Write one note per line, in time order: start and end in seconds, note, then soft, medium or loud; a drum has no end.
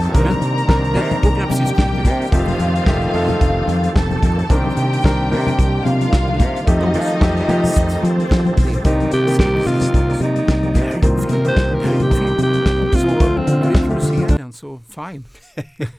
0.00 0.13 F3 medium
0.00 0.17 F3 medium
0.00 0.17 A3 medium
0.00 0.13 C4 medium
0.00 0.11 D#4 medium
0.00 0.17 D#4 medium
0.00 0.13 G4 medium
0.00 0.17 G4 loud
0.00 0.13 A4 medium
0.00 0.17 A4 medium
0.00 0.13 A5 medium
0.00 closed hi-hat soft
0.13 0.34 C2 loud
0.13 2.29 C3 medium
0.13 0.56 D#3 medium
0.13 8.81 D#3 medium
0.13 2.30 G3 medium
0.13 2.30 A#3 medium
0.13 0.57 C4 medium
0.13 2.30 D4 medium
0.13 0.57 D4 medium
0.13 0.57 A#4 loud
0.13 1.48 A#4 medium
0.13 1.48 A#5 loud
0.13 kick loud
0.13 closed hi-hat medium
0.13 muted conga soft
0.30 closed hi-hat soft
0.30 high conga medium
0.41 0.61 C3 medium
0.41 closed hi-hat medium
0.41 muted conga soft
0.58 closed hi-hat soft
0.67 0.97 C2 medium
0.67 0.90 D#3 medium
0.67 0.90 C4 medium
0.67 0.90 D4 medium
0.67 0.91 A#4 loud
0.67 kick loud
0.67 snare medium
0.84 closed hi-hat soft
0.95 1.15 C3 medium
0.95 1.78 D#3 medium
0.95 1.78 C4 medium
0.95 1.78 D4 medium
0.95 1.79 A#4 loud
0.95 open hi-hat medium
0.95 muted conga soft
1.11 closed hi-hat soft
1.11 high conga medium
1.11 low conga medium
1.23 1.43 C2 loud
1.23 kick loud
1.23 closed hi-hat medium
1.49 1.70 C3 loud
1.49 2.30 G4 medium
1.49 2.30 G5 medium
1.49 closed hi-hat medium
1.49 muted conga soft
1.49 high conga medium
1.66 closed hi-hat soft
1.66 high conga medium
1.78 2.06 C2 medium
1.78 kick loud
1.78 snare medium
1.78 muted conga soft
1.93 high conga medium
2.05 2.24 C3 medium
2.05 kick medium
2.05 closed hi-hat medium
2.05 muted conga soft
2.05 low conga medium
2.22 closed hi-hat soft
2.31 2.52 F1 loud
2.31 2.75 F3 medium
2.31 4.48 F3 medium
2.31 2.75 A3 medium
2.31 4.48 C4 medium
2.31 2.75 D#4 medium
2.31 3.92 F4 medium
2.31 4.48 G4 medium
2.31 2.75 G4 medium
2.31 4.48 A4 medium
2.31 3.92 F5 loud
2.31 kick loud
2.31 closed hi-hat medium
2.48 closed hi-hat soft
2.48 high conga medium
2.59 2.79 F2 medium
2.59 closed hi-hat medium
2.76 closed hi-hat medium
2.86 3.06 F1 medium
2.86 3.08 F3 medium
2.86 3.08 A3 medium
2.86 3.08 D#4 medium
2.86 3.09 G4 loud
2.86 kick loud
2.86 snare medium
3.02 closed hi-hat soft
3.13 3.33 F2 medium
3.13 3.96 F3 medium
3.13 3.96 A3 medium
3.13 3.96 D#4 medium
3.13 3.97 A4 loud
3.13 open hi-hat medium
3.13 muted conga soft
3.29 closed hi-hat soft
3.29 high conga medium
3.29 low conga medium
3.41 3.61 F1 medium
3.41 kick loud
3.41 closed hi-hat medium
3.67 3.87 F2 loud
3.67 closed hi-hat medium
3.67 muted conga soft
3.67 high conga medium
3.84 closed hi-hat soft
3.84 high conga soft
3.96 4.15 F1 loud
3.96 4.49 A4 medium
3.96 4.49 A5 medium
3.96 kick loud
3.96 snare loud
4.11 closed hi-hat soft
4.11 high conga medium
4.23 4.42 F2 medium
4.23 kick medium
4.23 closed hi-hat medium
4.23 muted conga soft
4.23 low conga medium
4.39 closed hi-hat soft
4.49 4.69 C2 loud
4.49 6.65 C3 medium
4.49 4.92 D#3 medium
4.49 6.66 G3 medium
4.49 6.65 A#3 medium
4.49 4.92 C4 medium
4.49 6.66 D4 medium
4.49 4.93 D4 medium
4.49 5.83 G4 medium
4.49 4.93 A#4 medium
4.49 5.83 G5 loud
4.49 kick loud
4.49 closed hi-hat medium
4.49 muted conga soft
4.65 high conga medium
4.76 4.96 C3 loud
4.76 closed hi-hat medium
4.76 muted conga soft
4.93 closed hi-hat soft
5.04 5.33 C2 loud
5.04 5.25 D#3 medium
5.04 5.26 C4 medium
5.04 5.26 D4 medium
5.04 5.26 A#4 loud
5.04 kick loud
5.04 snare loud
5.04 muted conga soft
5.31 5.51 C3 loud
5.31 6.13 D#3 medium
5.31 6.13 C4 medium
5.31 6.14 D4 medium
5.31 6.14 A#4 medium
5.31 open hi-hat medium
5.47 closed hi-hat soft
5.47 high conga medium
5.47 low conga medium
5.59 5.78 C2 loud
5.59 kick loud
5.59 closed hi-hat medium
5.85 6.05 C3 loud
5.85 6.66 F4 medium
5.85 6.66 F5 medium
5.85 closed hi-hat medium
5.85 muted conga soft
5.85 high conga medium
6.01 closed hi-hat soft
6.01 high conga medium
6.12 6.41 C2 loud
6.12 kick loud
6.12 snare loud
6.12 muted conga soft
6.28 high conga medium
6.40 6.59 C3 medium
6.40 kick loud
6.40 snare soft
6.40 closed hi-hat medium
6.40 low conga medium
6.56 closed hi-hat soft
6.66 6.96 F2 loud
6.66 7.10 F3 medium
6.66 8.84 F3 medium
6.66 7.10 A3 medium
6.66 8.84 C4 medium
6.66 8.00 D#4 medium
6.66 7.10 D#4 medium
6.66 7.10 G4 medium
6.66 8.84 G4 medium
6.66 8.84 A4 medium
6.66 8.00 D#5 medium
6.66 kick loud
6.66 closed hi-hat medium
6.66 muted conga soft
6.83 high conga medium
6.94 7.14 F3 loud
6.94 closed hi-hat medium
7.10 closed hi-hat soft
7.20 7.41 F2 medium
7.20 7.42 F3 medium
7.20 7.43 A3 medium
7.20 7.43 D#4 medium
7.20 7.43 G4 loud
7.20 kick loud
7.20 snare loud
7.37 closed hi-hat soft
7.47 8.30 F3 medium
7.47 7.68 F3 medium
7.47 8.31 A3 medium
7.47 8.31 D#4 medium
7.47 8.31 G4 loud
7.47 closed hi-hat medium
7.47 muted conga soft
7.47 low conga medium
7.64 closed hi-hat soft
7.64 high conga medium
7.64 low conga medium
7.76 7.96 F2 medium
7.76 kick medium
7.76 closed hi-hat medium
8.02 8.23 F3 loud
8.02 8.83 C4 medium
8.02 8.83 C5 medium
8.02 closed hi-hat medium
8.02 muted conga soft
8.02 high conga medium
8.18 closed hi-hat soft
8.18 high conga soft
8.30 8.51 F3 loud
8.30 kick loud
8.30 snare loud
8.30 muted conga soft
8.45 closed hi-hat soft
8.45 high conga medium
8.57 8.77 B1 medium
8.57 kick loud
8.57 snare soft
8.57 open hi-hat medium
8.57 low conga medium
8.73 closed hi-hat soft
8.84 9.05 C2 loud
8.84 13.17 C3 medium
8.84 9.16 D#3 medium
8.84 13.17 G3 medium
8.84 9.16 A#3 medium
8.84 13.17 A#3 medium
8.84 9.16 C4 medium
8.84 9.11 D#4 medium
8.84 13.17 D#4 medium
8.84 9.16 G4 medium
8.84 11.01 D5 medium
8.84 kick loud
8.84 closed hi-hat medium
8.84 muted conga soft
9.00 closed hi-hat soft
9.00 high conga medium
9.11 9.40 C3 medium
9.11 9.38 G4 loud
9.11 closed hi-hat medium
9.11 muted conga soft
9.26 9.47 D#3 medium
9.26 9.47 A#3 medium
9.26 9.47 C4 medium
9.26 9.48 G4 medium
9.26 closed hi-hat soft
9.39 9.59 C2 medium
9.39 9.68 G4 loud
9.39 kick loud
9.39 snare loud
9.39 muted conga soft
9.54 10.36 D#3 medium
9.54 10.36 A#3 medium
9.54 10.37 C4 medium
9.54 10.37 D#4 medium
9.66 9.87 C3 medium
9.66 10.21 F4 medium
9.66 open hi-hat medium
9.66 muted conga soft
9.66 low conga medium
9.81 closed hi-hat soft
9.81 high conga medium
9.81 low conga medium
9.93 10.13 C2 medium
9.93 kick loud
9.93 closed hi-hat medium
9.93 muted conga soft
10.10 closed hi-hat soft
10.20 10.40 C3 loud
10.20 11.00 D#4 medium
10.20 closed hi-hat medium
10.20 high conga medium
10.36 closed hi-hat soft
10.36 high conga medium
10.47 10.76 C2 loud
10.47 kick medium
10.47 snare loud
10.47 muted conga soft
10.63 closed hi-hat soft
10.63 high conga medium
10.75 10.95 C3 medium
10.75 kick medium
10.75 snare soft
10.75 closed hi-hat medium
10.75 muted conga soft
10.75 low conga medium
10.91 closed hi-hat soft
11.02 11.22 C2 loud
11.02 11.34 D#3 medium
11.02 11.34 A#3 medium
11.02 13.18 C4 medium
11.02 11.34 C4 medium
11.02 11.35 F4 medium
11.02 kick loud
11.02 closed hi-hat medium
11.18 high conga medium
11.29 11.49 C3 loud
11.29 11.45 A#4 medium
11.29 closed hi-hat medium
11.29 muted conga soft
11.44 11.65 D#3 medium
11.44 11.65 A#3 medium
11.44 11.65 C4 medium
11.44 11.65 G4 medium
11.44 11.76 C5 loud
11.44 closed hi-hat soft
11.57 11.76 C2 medium
11.57 kick loud
11.57 snare loud
11.71 12.54 D#3 medium
11.71 12.54 A#3 medium
11.71 12.54 C4 medium
11.71 12.54 G4 medium
11.71 11.88 A#4 medium
11.84 12.13 C3 medium
11.84 12.04 F4 medium
11.84 open hi-hat medium
11.84 muted conga soft
11.84 low conga medium
12.00 12.40 G4 loud
12.00 closed hi-hat soft
12.00 high conga medium
12.00 low conga medium
12.11 12.31 C2 loud
12.11 kick medium
12.11 closed hi-hat medium
12.27 closed hi-hat soft
12.38 12.58 C3 loud
12.38 closed hi-hat medium
12.38 muted conga soft
12.38 high conga medium
12.43 12.97 G4 loud
12.53 closed hi-hat soft
12.53 high conga soft
12.66 12.85 C2 loud
12.66 kick medium
12.66 snare loud
12.66 muted conga soft
12.82 high conga medium
12.92 13.12 C3 loud
12.92 13.39 F4 loud
12.92 kick loud
12.92 closed hi-hat medium
12.92 muted conga soft
12.92 low conga medium
13.09 closed hi-hat soft
13.19 13.40 D2 loud
13.19 13.51 D3 medium
13.19 14.37 F3 medium
13.19 13.51 A3 medium
13.19 14.37 C4 medium
13.19 13.52 C4 medium
13.19 14.37 F4 medium
13.19 13.52 F4 medium
13.19 kick loud
13.19 closed hi-hat medium
13.19 muted conga soft
13.37 13.91 C4 medium
13.37 high conga medium
13.47 13.67 D3 medium
13.47 closed hi-hat medium
13.47 muted conga soft
13.61 13.82 D3 medium
13.61 13.82 A3 medium
13.61 13.82 C4 medium
13.61 13.83 F4 medium
13.61 closed hi-hat soft
13.75 13.94 D2 medium
13.75 kick loud
13.75 snare loud
13.75 muted conga soft
13.89 14.37 D3 medium
13.89 14.37 A3 medium
13.89 14.37 C4 medium
13.89 14.37 G4 medium
13.89 closed hi-hat soft
14.02 14.21 D3 medium
14.02 open hi-hat medium
14.02 muted conga soft
14.02 low conga medium
14.17 closed hi-hat soft
14.17 high conga medium
14.17 low conga medium
14.28 14.37 D2 loud
14.28 14.37 D4 medium
14.28 kick loud
14.28 closed hi-hat medium
14.28 muted conga soft